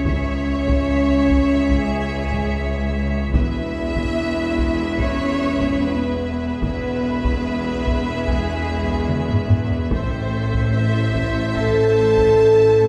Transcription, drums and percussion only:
0.05 taiko medium
0.67 taiko medium
1.29 taiko medium
1.70 taiko medium
2.32 taiko medium
3.34 taiko medium
3.96 taiko medium
4.58 taiko medium
4.99 taiko medium
5.60 taiko medium
6.63 taiko medium
7.24 taiko medium
7.86 taiko medium
8.27 taiko medium
8.89 taiko medium
9.09 taiko mid medium
9.30 taiko low-mid medium
9.50 taiko low-mid medium
9.70 taiko low medium
9.91 taiko medium
10.53 taiko medium
11.15 taiko medium
11.56 taiko medium
12.17 taiko medium

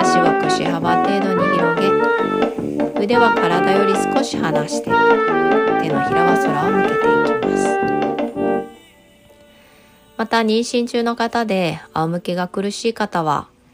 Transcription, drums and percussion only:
0.04 davul high medium
0.26 davul high medium
0.35 davul high soft
0.43 davul high medium
0.66 davul high medium
0.75 davul high soft
0.82 davul low loud
1.04 davul high medium
1.22 davul high medium
1.30 davul high soft
1.37 davul low medium
1.59 davul high medium
1.77 davul high medium
2.10 davul high soft
2.18 davul high medium
2.42 davul high medium
2.58 davul low loud
2.80 davul high medium
2.88 davul high soft
2.96 davul high medium
3.12 davul low loud
3.37 davul high medium
3.54 davul high medium
3.76 davul high medium
3.86 davul high soft
3.94 davul high medium
4.16 davul high medium
4.34 davul low loud
4.55 davul high medium
4.63 davul high soft
4.87 davul low medium
5.10 davul high medium
5.28 davul high medium
5.51 davul high medium
5.60 davul high soft
5.68 davul high medium
5.90 davul high medium
6.07 davul low medium
6.28 davul high medium
6.45 davul high medium
6.61 davul low medium
6.73 davul high soft
6.84 davul high medium
6.93 davul high soft
7.02 davul high medium
7.25 davul high medium
7.43 davul high medium
7.65 davul high medium
7.75 davul high soft
7.83 davul low medium
7.93 davul high soft
8.02 davul high medium
8.10 davul high soft
8.19 davul high medium
8.28 davul high soft
8.36 davul low medium

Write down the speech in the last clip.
足は腰幅程度に広げ、腕は体より少し離して、手のひらは空を向けていきます。また妊娠中の方で仰向けが苦しい方は、